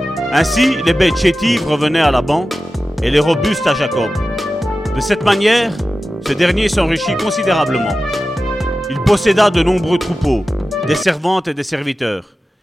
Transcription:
Already playing: analog synth pad C3 D#3 G3 D4 G4, analog polysynth D#5
0.17 tuba C2, analog polysynth F5, closed hi-hat
0.40 tuba D2, analog polysynth D#5, kick, closed hi-hat
0.52 analog polysynth D5
0.64 tuba C2, snare, closed hi-hat
0.87 tuba C2, analog polysynth C5, kick, closed hi-hat
1.10 tuba F1, analog synth pad F3 A3 F4 A4, kick, closed hi-hat
1.22 mid tom
1.34 closed hi-hat
1.46 tuba F1, mid tom
1.57 snare, closed hi-hat
1.81 tuba F1, closed hi-hat
2.04 tuba F1, kick, closed hi-hat
2.28 tuba G1, closed hi-hat
2.51 tuba F1, snare, closed hi-hat
2.74 tuba F1, kick, closed hi-hat
2.98 tuba G1, analog synth pad D3 G3 A#3 G4, kick, closed hi-hat
3.10 mid tom
3.21 analog polysynth A#4, closed hi-hat
3.33 tuba G1, analog polysynth D5, mid tom
3.45 analog polysynth C5, snare, closed hi-hat
3.68 analog polysynth D5, closed hi-hat
3.91 tuba G1, analog polysynth C5, closed hi-hat
4.15 tuba A1, analog polysynth D5, kick, closed hi-hat
4.27 analog polysynth D5
4.38 tuba G1, snare, closed hi-hat
4.62 tuba G1, analog polysynth A4, kick, closed hi-hat
4.85 tuba G1, kick, closed hi-hat
5.09 closed hi-hat
5.21 tuba G1, mid tom
5.32 snare, closed hi-hat
5.56 tuba G1, closed hi-hat
5.68 mid tom
5.79 tuba G1, kick, closed hi-hat
6.02 tuba A1, closed hi-hat
6.26 tuba G1, snare, closed hi-hat
6.49 tuba G1, kick, closed hi-hat
6.73 tuba C2, analog synth pad C3 D#3 D4, kick, closed hi-hat
6.85 mid tom
6.96 analog polysynth C5, closed hi-hat
7.05 tuba C2, analog polysynth D#5 F5, mid tom
7.19 analog polysynth D5, snare, closed hi-hat
7.43 tuba C2, analog polysynth D#5, closed hi-hat
7.66 tuba C2, analog polysynth F5, closed hi-hat
7.90 tuba D2, analog polysynth D#5, kick, closed hi-hat
8.02 analog polysynth D5
8.13 tuba C2, snare, closed hi-hat
8.37 tuba C2, analog polysynth C5, kick, closed hi-hat
8.60 tuba F1, analog synth pad F3 A3 F4 A4, kick, closed hi-hat
8.72 mid tom
8.84 closed hi-hat
8.96 tuba F1, mid tom
9.07 snare, closed hi-hat
9.31 tuba F1, closed hi-hat
9.54 tuba F1, kick, closed hi-hat
9.78 tuba G1, closed hi-hat
10.01 tuba F1, snare, closed hi-hat
10.24 kick, closed hi-hat
10.48 tuba G1, analog synth pad D3 G3 A3 A#3 G4, kick, closed hi-hat
10.60 mid tom
10.71 analog polysynth D5, closed hi-hat
10.83 tuba G1, analog polysynth D#5, mid tom
10.95 analog polysynth D5, snare, closed hi-hat

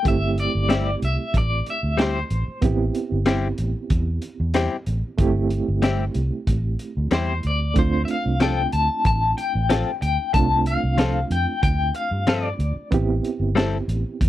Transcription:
0.03 fingered electric bass G1, reed electric piano A3 C4 E4 G4, kick, closed hi-hat
0.08 clean electric guitar E5
0.38 clean electric guitar D5, closed hi-hat
0.55 fingered electric bass G1
0.69 clean electric guitar G3 C4 E4 G4, snare, closed hi-hat
1.02 fingered electric bass C2, clean electric guitar E5, closed hi-hat
1.34 fingered electric bass A1, clean electric guitar D5, kick, closed hi-hat
1.66 clean electric guitar E5, closed hi-hat
1.83 fingered electric bass D2
1.97 clean electric guitar G3 C4 E4 G4, snare, closed hi-hat
2.02 clean electric guitar C5
2.30 fingered electric bass A1, closed hi-hat
2.48 muted fingered electric bass stroke
2.62 fingered electric bass A1, reed electric piano B3 C4 E4 G4, kick, closed hi-hat
2.95 closed hi-hat
3.12 fingered electric bass G1
3.26 clean electric guitar G3 C4 E4 G4, snare, closed hi-hat
3.58 fingered electric bass A1, closed hi-hat
3.90 fingered electric bass E2, kick, closed hi-hat
4.22 closed hi-hat
4.40 fingered electric bass E2
4.54 clean electric guitar G3 C4 E4 G4, snare, closed hi-hat
4.86 fingered electric bass A1, closed hi-hat
5.18 fingered electric bass G1, reed electric piano A3 C4 E4 G4, kick, closed hi-hat
5.50 closed hi-hat
5.68 fingered electric bass G1
5.82 clean electric guitar G3 C4 E4 G4, snare, closed hi-hat
6.14 fingered electric bass C2, closed hi-hat
6.47 fingered electric bass A1, kick, closed hi-hat
6.79 closed hi-hat
6.97 fingered electric bass D2
7.11 fingered electric bass E2, clean electric guitar G3 C4 E4 G4 C5, snare, closed hi-hat
7.43 fingered electric bass D2, clean electric guitar D5, closed hi-hat
7.74 fingered electric bass D2, reed electric piano A3 C4 D4, kick, closed hi-hat
7.78 reed electric piano F4, clean electric guitar C5
8.05 clean electric guitar E5, closed hi-hat
8.11 clean electric guitar F5
8.26 fingered electric bass C2
8.40 clean electric guitar F3 C4 F4 A4 G5, snare, closed hi-hat
8.72 fingered electric bass D2, clean electric guitar A5, closed hi-hat
9.05 fingered electric bass A1, clean electric guitar A5, kick, closed hi-hat
9.38 clean electric guitar G5, closed hi-hat
9.55 fingered electric bass A1
9.70 clean electric guitar F3 C4 F4 A4, snare, closed hi-hat
10.02 fingered electric bass D2, clean electric guitar G5, closed hi-hat
10.34 fingered electric bass C2, reed electric piano A3 C4 D4 F4, clean electric guitar A5, kick, closed hi-hat
10.66 clean electric guitar F5, closed hi-hat
10.84 fingered electric bass C2
10.98 clean electric guitar F3 C4 F4 A4, snare, closed hi-hat
11.30 fingered electric bass F2, clean electric guitar G5, closed hi-hat
11.63 fingered electric bass D2, clean electric guitar G5, kick, closed hi-hat
11.95 clean electric guitar F5, closed hi-hat
12.11 fingered electric bass G2
12.27 clean electric guitar F3 C4 F4 A4 D5, snare, closed hi-hat
12.59 fingered electric bass D2, closed hi-hat
12.76 muted fingered electric bass stroke
12.91 fingered electric bass A1, reed electric piano B3 C4 E4 G4, kick, closed hi-hat
13.24 closed hi-hat
13.40 fingered electric bass G1
13.55 clean electric guitar G3 C4 E4 A4, snare, closed hi-hat
13.88 fingered electric bass A1, closed hi-hat
14.21 fingered electric bass E2, kick, closed hi-hat

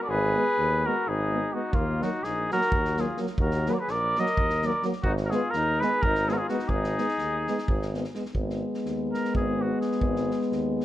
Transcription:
0.01 flugelhorn A#4 D5
0.08 tuba G#1, flugelhorn G#4 B4
0.36 euphonium G#3, french horn B3
0.58 tuba D#2
0.84 euphonium G#3, french horn B3, flugelhorn F#4 A#4
1.07 tuba G#1, flugelhorn D#4 G#4
1.31 euphonium G#3, french horn B3
1.52 euphonium G#3, french horn B3, flugelhorn D#4 F#4
1.73 tuba D#2, flugelhorn A#3 F4, kick
2.02 euphonium F#3, french horn A#3, flugelhorn D#4 F#4, snare
2.23 tuba A#1, flugelhorn D#4 G#4, snare
2.51 euphonium F#3, french horn A#3, flugelhorn F#4 A#4, snare
2.61 snare
2.72 tuba D#2, kick
2.85 snare
2.97 euphonium F#3, french horn A#3, flugelhorn F4 G#4, snare
3.17 euphonium F#3, french horn A#3, snare
3.27 snare
3.38 tuba D#2, flugelhorn F#4 A#4, kick
3.51 snare
3.66 euphonium F#3, french horn A#3, flugelhorn G#4 B4, snare
3.74 flugelhorn A#4 D5
3.79 flugelhorn G#4 B4
3.88 tuba A#1, flugelhorn D5, snare
3.92 flugelhorn A#4
4.16 euphonium F#3, french horn A#3, flugelhorn D#5, snare
4.20 flugelhorn A#4
4.26 snare
4.37 tuba D#2, kick
4.50 snare
4.62 euphonium F#3, french horn A#3, snare
4.66 flugelhorn A#4 D5
4.83 euphonium F#3, french horn A#3, snare
4.92 snare
5.03 tuba G#1, flugelhorn D#4 F#4, kick
5.17 snare
5.26 flugelhorn F#4 A#4
5.30 euphonium G#3, french horn B3, flugelhorn G#4, snare
5.35 flugelhorn F4
5.51 tuba D#2, flugelhorn A#4, snare
5.57 flugelhorn D#4
5.80 euphonium G#3, french horn B3, flugelhorn B4, snare
5.84 flugelhorn G#4
6.02 tuba G#1, flugelhorn D#4 A#4, kick
6.15 snare
6.27 euphonium G#3, french horn B3, flugelhorn F4 G#4, snare
6.33 flugelhorn F#4 A#4
6.38 flugelhorn F4 G#4
6.49 euphonium G#3, french horn B3, flugelhorn D#4 F#4, snare
6.59 snare
6.69 tuba G#1, flugelhorn D#4 G#4, kick
6.84 snare
6.97 euphonium G#3, french horn B3, snare
7.08 snare
7.18 tuba D#2, snare
7.47 euphonium G#3, french horn B3, snare
7.58 snare
7.68 tuba G#1, kick
7.82 snare
7.94 euphonium G#3, french horn B3, snare
8.04 snare
8.15 euphonium G#3, french horn B3, snare
8.25 snare
8.34 tuba G#1, euphonium G#3, french horn B3, kick
8.50 snare
8.74 snare
8.85 tuba D#2, snare
9.13 flugelhorn A#4, snare
9.25 snare
9.35 tuba G#1, flugelhorn G#4, kick
9.62 flugelhorn F#4
9.81 flugelhorn G#4, snare
9.92 snare
10.01 tuba G#1, kick
10.16 snare
10.31 snare
10.41 snare
10.51 tuba D#2, snare
10.80 snare

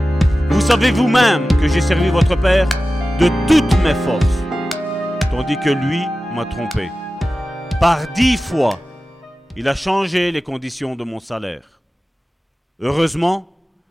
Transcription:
Already playing: 808-style bass D2, grand piano D3 D4 F4 G#4 C5 F5, pipe organ D3 G#3 C4 F4
0.21 808-style bass D2, kick
0.50 grand piano D3 D4 F4 G#4 D5
0.71 finger snap
1.21 nylon-string guitar C5
1.50 808-style bass D2, grand piano D3 D4 F4 G#4 C5, kick
1.71 nylon-string guitar G#4
2.00 nylon-string guitar F4
2.21 808-style bass A#1, kick
2.71 grand piano D5, pipe organ G5, finger snap
3.01 grand piano F5
3.21 grand piano A#2 F3 D4 G4 G#4 C5 A#5
3.71 pipe organ F3 G#3 D#4 F4, grand piano F3 C4 G4 G#4 D#5, kick
4.21 kick
4.50 grand piano F3 C4 G4 G#4 F5
4.71 soft synth lead D#5, finger snap
5.21 soft synth lead G5, finger snap, kick
6.22 soft synth lead G#5
6.71 finger snap
7.21 grand piano C3 C4 D#4 A#4 D5, pipe organ D#3 C4 A#4 D5, soft synth lead G5, kick
7.71 soft synth lead G5, kick
8.21 kick
8.50 grand piano C3 C4 D#4 A#4 D5
8.71 finger snap
9.21 pipe organ D#4, soft synth lead D#5
9.50 grand piano C3 C4 D#4 A#4 D#5, soft synth lead D#5, kick
10.21 grand piano C3 C4 D#4 A#4 D#5, kick
10.71 finger snap
11.21 grand piano C3 C4 D#4 A#4 D5

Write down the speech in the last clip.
Vous savez vous-même que j'ai servi votre père de toutes mes forces, tandis que lui m'a trompé. Par dix fois, il a changé les conditions de mon salaire. Heureusement,